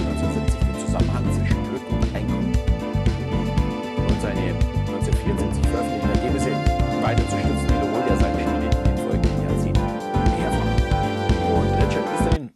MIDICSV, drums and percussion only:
0, 0, Header, 1, 2, 480
1, 0, Start_track
1, 0, Tempo, 514580
1, 1409, Time_signature, 4, 2, 24, 8
1, 11533, End_track
2, 0, Start_track
2, 0, Title_t, "Drums"
2, 94, Note_on_c, 9, 62, 30
2, 94, Note_on_c, 9, 63, 63
2, 94, Note_on_c, 9, 64, 64
2, 97, Note_on_c, 9, 42, 47
2, 187, Note_off_c, 9, 62, 0
2, 187, Note_off_c, 9, 63, 0
2, 187, Note_off_c, 9, 64, 0
2, 190, Note_off_c, 9, 42, 0
2, 213, Note_on_c, 9, 42, 59
2, 306, Note_off_c, 9, 42, 0
2, 331, Note_on_c, 9, 63, 68
2, 341, Note_on_c, 9, 42, 40
2, 424, Note_off_c, 9, 63, 0
2, 434, Note_off_c, 9, 42, 0
2, 447, Note_on_c, 9, 42, 80
2, 448, Note_on_c, 9, 62, 34
2, 449, Note_on_c, 9, 36, 109
2, 540, Note_off_c, 9, 42, 0
2, 541, Note_off_c, 9, 62, 0
2, 543, Note_off_c, 9, 36, 0
2, 566, Note_on_c, 9, 62, 41
2, 574, Note_on_c, 9, 36, 88
2, 576, Note_on_c, 9, 42, 50
2, 659, Note_off_c, 9, 62, 0
2, 668, Note_off_c, 9, 36, 0
2, 670, Note_off_c, 9, 42, 0
2, 688, Note_on_c, 9, 42, 61
2, 782, Note_off_c, 9, 42, 0
2, 817, Note_on_c, 9, 42, 42
2, 910, Note_off_c, 9, 42, 0
2, 931, Note_on_c, 9, 36, 110
2, 931, Note_on_c, 9, 62, 32
2, 942, Note_on_c, 9, 38, 112
2, 1024, Note_off_c, 9, 36, 0
2, 1024, Note_off_c, 9, 62, 0
2, 1035, Note_off_c, 9, 38, 0
2, 1056, Note_on_c, 9, 62, 27
2, 1056, Note_on_c, 9, 63, 66
2, 1059, Note_on_c, 9, 42, 47
2, 1061, Note_on_c, 9, 38, 34
2, 1149, Note_off_c, 9, 62, 0
2, 1149, Note_off_c, 9, 63, 0
2, 1152, Note_off_c, 9, 42, 0
2, 1154, Note_off_c, 9, 38, 0
2, 1162, Note_on_c, 9, 64, 71
2, 1171, Note_on_c, 9, 46, 53
2, 1255, Note_off_c, 9, 64, 0
2, 1264, Note_off_c, 9, 46, 0
2, 1303, Note_on_c, 9, 42, 50
2, 1397, Note_off_c, 9, 42, 0
2, 1403, Note_on_c, 9, 62, 32
2, 1405, Note_on_c, 9, 42, 77
2, 1410, Note_on_c, 9, 36, 108
2, 1496, Note_off_c, 9, 62, 0
2, 1498, Note_off_c, 9, 42, 0
2, 1503, Note_off_c, 9, 36, 0
2, 1533, Note_on_c, 9, 42, 46
2, 1626, Note_off_c, 9, 42, 0
2, 1645, Note_on_c, 9, 63, 53
2, 1646, Note_on_c, 9, 42, 59
2, 1739, Note_off_c, 9, 63, 0
2, 1740, Note_off_c, 9, 42, 0
2, 1770, Note_on_c, 9, 42, 44
2, 1770, Note_on_c, 9, 63, 69
2, 1863, Note_off_c, 9, 42, 0
2, 1863, Note_off_c, 9, 63, 0
2, 1887, Note_on_c, 9, 62, 32
2, 1888, Note_on_c, 9, 36, 98
2, 1892, Note_on_c, 9, 38, 94
2, 1980, Note_off_c, 9, 62, 0
2, 1981, Note_off_c, 9, 36, 0
2, 1985, Note_off_c, 9, 38, 0
2, 2012, Note_on_c, 9, 63, 70
2, 2012, Note_on_c, 9, 64, 70
2, 2015, Note_on_c, 9, 42, 52
2, 2106, Note_off_c, 9, 63, 0
2, 2106, Note_off_c, 9, 64, 0
2, 2109, Note_off_c, 9, 42, 0
2, 2131, Note_on_c, 9, 42, 60
2, 2224, Note_off_c, 9, 42, 0
2, 2251, Note_on_c, 9, 63, 70
2, 2259, Note_on_c, 9, 42, 39
2, 2345, Note_off_c, 9, 63, 0
2, 2352, Note_off_c, 9, 42, 0
2, 2366, Note_on_c, 9, 62, 35
2, 2367, Note_on_c, 9, 42, 88
2, 2372, Note_on_c, 9, 36, 110
2, 2459, Note_off_c, 9, 62, 0
2, 2460, Note_off_c, 9, 42, 0
2, 2465, Note_off_c, 9, 36, 0
2, 2492, Note_on_c, 9, 62, 45
2, 2493, Note_on_c, 9, 42, 47
2, 2498, Note_on_c, 9, 36, 92
2, 2586, Note_off_c, 9, 42, 0
2, 2586, Note_off_c, 9, 62, 0
2, 2591, Note_off_c, 9, 36, 0
2, 2607, Note_on_c, 9, 42, 58
2, 2700, Note_off_c, 9, 42, 0
2, 2737, Note_on_c, 9, 42, 43
2, 2830, Note_off_c, 9, 42, 0
2, 2856, Note_on_c, 9, 36, 111
2, 2857, Note_on_c, 9, 62, 31
2, 2863, Note_on_c, 9, 38, 94
2, 2949, Note_off_c, 9, 36, 0
2, 2950, Note_off_c, 9, 62, 0
2, 2956, Note_off_c, 9, 38, 0
2, 2983, Note_on_c, 9, 42, 44
2, 2990, Note_on_c, 9, 62, 29
2, 2990, Note_on_c, 9, 63, 66
2, 3077, Note_off_c, 9, 42, 0
2, 3083, Note_off_c, 9, 62, 0
2, 3083, Note_off_c, 9, 63, 0
2, 3091, Note_on_c, 9, 46, 55
2, 3101, Note_on_c, 9, 64, 71
2, 3184, Note_off_c, 9, 46, 0
2, 3194, Note_off_c, 9, 64, 0
2, 3223, Note_on_c, 9, 42, 49
2, 3316, Note_off_c, 9, 42, 0
2, 3335, Note_on_c, 9, 42, 75
2, 3337, Note_on_c, 9, 36, 107
2, 3428, Note_off_c, 9, 42, 0
2, 3430, Note_off_c, 9, 36, 0
2, 3457, Note_on_c, 9, 42, 43
2, 3468, Note_on_c, 9, 62, 29
2, 3550, Note_off_c, 9, 42, 0
2, 3561, Note_off_c, 9, 62, 0
2, 3575, Note_on_c, 9, 42, 56
2, 3580, Note_on_c, 9, 63, 52
2, 3668, Note_off_c, 9, 42, 0
2, 3674, Note_off_c, 9, 63, 0
2, 3700, Note_on_c, 9, 42, 42
2, 3707, Note_on_c, 9, 63, 75
2, 3793, Note_off_c, 9, 42, 0
2, 3801, Note_off_c, 9, 63, 0
2, 3816, Note_on_c, 9, 36, 115
2, 3823, Note_on_c, 9, 38, 94
2, 3828, Note_on_c, 9, 62, 30
2, 3910, Note_off_c, 9, 36, 0
2, 3916, Note_off_c, 9, 38, 0
2, 3922, Note_off_c, 9, 62, 0
2, 3947, Note_on_c, 9, 42, 48
2, 3953, Note_on_c, 9, 62, 30
2, 3953, Note_on_c, 9, 63, 74
2, 3953, Note_on_c, 9, 64, 72
2, 4040, Note_off_c, 9, 42, 0
2, 4047, Note_off_c, 9, 62, 0
2, 4047, Note_off_c, 9, 63, 0
2, 4047, Note_off_c, 9, 64, 0
2, 4063, Note_on_c, 9, 42, 59
2, 4156, Note_off_c, 9, 42, 0
2, 4185, Note_on_c, 9, 63, 70
2, 4188, Note_on_c, 9, 42, 38
2, 4278, Note_off_c, 9, 63, 0
2, 4281, Note_off_c, 9, 42, 0
2, 4297, Note_on_c, 9, 62, 32
2, 4302, Note_on_c, 9, 36, 114
2, 4304, Note_on_c, 9, 42, 77
2, 4390, Note_off_c, 9, 62, 0
2, 4395, Note_off_c, 9, 36, 0
2, 4397, Note_off_c, 9, 42, 0
2, 4419, Note_on_c, 9, 62, 45
2, 4427, Note_on_c, 9, 42, 45
2, 4512, Note_off_c, 9, 62, 0
2, 4520, Note_off_c, 9, 42, 0
2, 4539, Note_on_c, 9, 42, 71
2, 4632, Note_off_c, 9, 42, 0
2, 4670, Note_on_c, 9, 42, 43
2, 4764, Note_off_c, 9, 42, 0
2, 4779, Note_on_c, 9, 62, 35
2, 4781, Note_on_c, 9, 36, 105
2, 4792, Note_on_c, 9, 38, 54
2, 4873, Note_off_c, 9, 62, 0
2, 4874, Note_off_c, 9, 36, 0
2, 4885, Note_off_c, 9, 38, 0
2, 4904, Note_on_c, 9, 48, 54
2, 4910, Note_on_c, 9, 63, 63
2, 4997, Note_off_c, 9, 48, 0
2, 5003, Note_off_c, 9, 63, 0
2, 5015, Note_on_c, 9, 64, 77
2, 5017, Note_on_c, 9, 45, 66
2, 5109, Note_off_c, 9, 64, 0
2, 5110, Note_off_c, 9, 45, 0
2, 5140, Note_on_c, 9, 43, 74
2, 5233, Note_off_c, 9, 43, 0
2, 5253, Note_on_c, 9, 49, 97
2, 5257, Note_on_c, 9, 36, 127
2, 5346, Note_off_c, 9, 49, 0
2, 5351, Note_off_c, 9, 36, 0
2, 5377, Note_on_c, 9, 42, 55
2, 5383, Note_on_c, 9, 62, 33
2, 5470, Note_off_c, 9, 42, 0
2, 5476, Note_off_c, 9, 62, 0
2, 5491, Note_on_c, 9, 42, 69
2, 5584, Note_off_c, 9, 42, 0
2, 5615, Note_on_c, 9, 42, 51
2, 5622, Note_on_c, 9, 63, 79
2, 5708, Note_off_c, 9, 42, 0
2, 5715, Note_off_c, 9, 63, 0
2, 5733, Note_on_c, 9, 36, 105
2, 5734, Note_on_c, 9, 38, 102
2, 5735, Note_on_c, 9, 62, 42
2, 5827, Note_off_c, 9, 36, 0
2, 5827, Note_off_c, 9, 38, 0
2, 5828, Note_off_c, 9, 62, 0
2, 5858, Note_on_c, 9, 42, 53
2, 5862, Note_on_c, 9, 62, 38
2, 5862, Note_on_c, 9, 63, 79
2, 5862, Note_on_c, 9, 64, 82
2, 5952, Note_off_c, 9, 42, 0
2, 5955, Note_off_c, 9, 62, 0
2, 5955, Note_off_c, 9, 63, 0
2, 5955, Note_off_c, 9, 64, 0
2, 5973, Note_on_c, 9, 42, 63
2, 6067, Note_off_c, 9, 42, 0
2, 6102, Note_on_c, 9, 63, 77
2, 6107, Note_on_c, 9, 42, 41
2, 6195, Note_off_c, 9, 63, 0
2, 6200, Note_off_c, 9, 42, 0
2, 6213, Note_on_c, 9, 42, 104
2, 6213, Note_on_c, 9, 62, 39
2, 6216, Note_on_c, 9, 36, 124
2, 6306, Note_off_c, 9, 42, 0
2, 6307, Note_off_c, 9, 62, 0
2, 6309, Note_off_c, 9, 36, 0
2, 6333, Note_on_c, 9, 62, 52
2, 6337, Note_on_c, 9, 42, 52
2, 6339, Note_on_c, 9, 36, 95
2, 6426, Note_off_c, 9, 62, 0
2, 6430, Note_off_c, 9, 42, 0
2, 6433, Note_off_c, 9, 36, 0
2, 6447, Note_on_c, 9, 42, 72
2, 6540, Note_off_c, 9, 42, 0
2, 6576, Note_on_c, 9, 42, 48
2, 6669, Note_off_c, 9, 42, 0
2, 6694, Note_on_c, 9, 36, 123
2, 6701, Note_on_c, 9, 38, 119
2, 6702, Note_on_c, 9, 62, 41
2, 6788, Note_off_c, 9, 36, 0
2, 6794, Note_off_c, 9, 38, 0
2, 6795, Note_off_c, 9, 62, 0
2, 6823, Note_on_c, 9, 42, 52
2, 6825, Note_on_c, 9, 38, 36
2, 6826, Note_on_c, 9, 63, 71
2, 6916, Note_off_c, 9, 42, 0
2, 6918, Note_off_c, 9, 38, 0
2, 6919, Note_off_c, 9, 63, 0
2, 6929, Note_on_c, 9, 46, 55
2, 6936, Note_on_c, 9, 64, 91
2, 7022, Note_off_c, 9, 46, 0
2, 7029, Note_off_c, 9, 64, 0
2, 7060, Note_on_c, 9, 42, 48
2, 7154, Note_off_c, 9, 42, 0
2, 7171, Note_on_c, 9, 42, 89
2, 7174, Note_on_c, 9, 36, 127
2, 7175, Note_on_c, 9, 62, 43
2, 7264, Note_off_c, 9, 42, 0
2, 7267, Note_off_c, 9, 36, 0
2, 7268, Note_off_c, 9, 62, 0
2, 7300, Note_on_c, 9, 42, 57
2, 7308, Note_on_c, 9, 62, 34
2, 7393, Note_off_c, 9, 42, 0
2, 7401, Note_off_c, 9, 62, 0
2, 7409, Note_on_c, 9, 42, 67
2, 7502, Note_off_c, 9, 42, 0
2, 7533, Note_on_c, 9, 42, 53
2, 7548, Note_on_c, 9, 63, 84
2, 7626, Note_off_c, 9, 42, 0
2, 7641, Note_off_c, 9, 63, 0
2, 7652, Note_on_c, 9, 36, 127
2, 7658, Note_on_c, 9, 38, 108
2, 7661, Note_on_c, 9, 62, 38
2, 7745, Note_off_c, 9, 36, 0
2, 7751, Note_off_c, 9, 38, 0
2, 7754, Note_off_c, 9, 62, 0
2, 7777, Note_on_c, 9, 42, 55
2, 7782, Note_on_c, 9, 63, 78
2, 7782, Note_on_c, 9, 64, 82
2, 7871, Note_off_c, 9, 42, 0
2, 7875, Note_off_c, 9, 63, 0
2, 7875, Note_off_c, 9, 64, 0
2, 7896, Note_on_c, 9, 42, 65
2, 7989, Note_off_c, 9, 42, 0
2, 8018, Note_on_c, 9, 63, 75
2, 8028, Note_on_c, 9, 42, 41
2, 8111, Note_off_c, 9, 63, 0
2, 8121, Note_off_c, 9, 42, 0
2, 8135, Note_on_c, 9, 42, 98
2, 8136, Note_on_c, 9, 36, 127
2, 8228, Note_off_c, 9, 42, 0
2, 8229, Note_off_c, 9, 36, 0
2, 8257, Note_on_c, 9, 62, 52
2, 8258, Note_on_c, 9, 42, 58
2, 8259, Note_on_c, 9, 36, 103
2, 8350, Note_off_c, 9, 62, 0
2, 8351, Note_off_c, 9, 42, 0
2, 8353, Note_off_c, 9, 36, 0
2, 8366, Note_on_c, 9, 42, 73
2, 8459, Note_off_c, 9, 42, 0
2, 8500, Note_on_c, 9, 42, 45
2, 8593, Note_off_c, 9, 42, 0
2, 8616, Note_on_c, 9, 36, 116
2, 8623, Note_on_c, 9, 38, 127
2, 8709, Note_off_c, 9, 36, 0
2, 8716, Note_off_c, 9, 38, 0
2, 8739, Note_on_c, 9, 42, 50
2, 8750, Note_on_c, 9, 62, 36
2, 8750, Note_on_c, 9, 63, 67
2, 8833, Note_off_c, 9, 42, 0
2, 8843, Note_off_c, 9, 62, 0
2, 8843, Note_off_c, 9, 63, 0
2, 8848, Note_on_c, 9, 46, 61
2, 8861, Note_on_c, 9, 64, 89
2, 8941, Note_off_c, 9, 46, 0
2, 8954, Note_off_c, 9, 64, 0
2, 8984, Note_on_c, 9, 42, 54
2, 9077, Note_off_c, 9, 42, 0
2, 9097, Note_on_c, 9, 36, 121
2, 9097, Note_on_c, 9, 42, 96
2, 9097, Note_on_c, 9, 62, 41
2, 9190, Note_off_c, 9, 36, 0
2, 9190, Note_off_c, 9, 42, 0
2, 9191, Note_off_c, 9, 62, 0
2, 9219, Note_on_c, 9, 42, 48
2, 9312, Note_off_c, 9, 42, 0
2, 9331, Note_on_c, 9, 42, 67
2, 9424, Note_off_c, 9, 42, 0
2, 9457, Note_on_c, 9, 42, 52
2, 9460, Note_on_c, 9, 63, 82
2, 9550, Note_off_c, 9, 42, 0
2, 9553, Note_off_c, 9, 63, 0
2, 9573, Note_on_c, 9, 36, 118
2, 9579, Note_on_c, 9, 38, 101
2, 9666, Note_off_c, 9, 36, 0
2, 9672, Note_off_c, 9, 38, 0
2, 9700, Note_on_c, 9, 42, 54
2, 9703, Note_on_c, 9, 62, 37
2, 9703, Note_on_c, 9, 63, 74
2, 9703, Note_on_c, 9, 64, 79
2, 9793, Note_off_c, 9, 42, 0
2, 9796, Note_off_c, 9, 62, 0
2, 9796, Note_off_c, 9, 63, 0
2, 9796, Note_off_c, 9, 64, 0
2, 9818, Note_on_c, 9, 42, 67
2, 9911, Note_off_c, 9, 42, 0
2, 9946, Note_on_c, 9, 63, 76
2, 9947, Note_on_c, 9, 42, 42
2, 10039, Note_off_c, 9, 63, 0
2, 10040, Note_off_c, 9, 42, 0
2, 10057, Note_on_c, 9, 36, 118
2, 10059, Note_on_c, 9, 42, 90
2, 10151, Note_off_c, 9, 36, 0
2, 10152, Note_off_c, 9, 42, 0
2, 10178, Note_on_c, 9, 62, 51
2, 10181, Note_on_c, 9, 36, 104
2, 10184, Note_on_c, 9, 42, 49
2, 10272, Note_off_c, 9, 62, 0
2, 10275, Note_off_c, 9, 36, 0
2, 10277, Note_off_c, 9, 42, 0
2, 10292, Note_on_c, 9, 42, 73
2, 10385, Note_off_c, 9, 42, 0
2, 10421, Note_on_c, 9, 42, 47
2, 10514, Note_off_c, 9, 42, 0
2, 10535, Note_on_c, 9, 36, 125
2, 10539, Note_on_c, 9, 62, 38
2, 10545, Note_on_c, 9, 38, 122
2, 10628, Note_off_c, 9, 36, 0
2, 10633, Note_off_c, 9, 62, 0
2, 10638, Note_off_c, 9, 38, 0
2, 10668, Note_on_c, 9, 42, 50
2, 10669, Note_on_c, 9, 63, 77
2, 10670, Note_on_c, 9, 38, 39
2, 10762, Note_off_c, 9, 42, 0
2, 10762, Note_off_c, 9, 63, 0
2, 10764, Note_off_c, 9, 38, 0
2, 10775, Note_on_c, 9, 46, 63
2, 10781, Note_on_c, 9, 64, 79
2, 10868, Note_off_c, 9, 46, 0
2, 10875, Note_off_c, 9, 64, 0
2, 10907, Note_on_c, 9, 42, 53
2, 11000, Note_off_c, 9, 42, 0
2, 11013, Note_on_c, 9, 36, 116
2, 11016, Note_on_c, 9, 42, 95
2, 11107, Note_off_c, 9, 36, 0
2, 11110, Note_off_c, 9, 42, 0
2, 11142, Note_on_c, 9, 42, 57
2, 11235, Note_off_c, 9, 42, 0
2, 11255, Note_on_c, 9, 42, 73
2, 11349, Note_off_c, 9, 42, 0
2, 11378, Note_on_c, 9, 42, 48
2, 11378, Note_on_c, 9, 63, 80
2, 11471, Note_off_c, 9, 42, 0
2, 11471, Note_off_c, 9, 63, 0
2, 11490, Note_on_c, 9, 36, 124
2, 11500, Note_on_c, 9, 62, 36
2, 11502, Note_on_c, 9, 38, 96
2, 11533, Note_off_c, 9, 36, 0
2, 11533, Note_off_c, 9, 38, 0
2, 11533, Note_off_c, 9, 62, 0
2, 11533, End_track
0, 0, End_of_file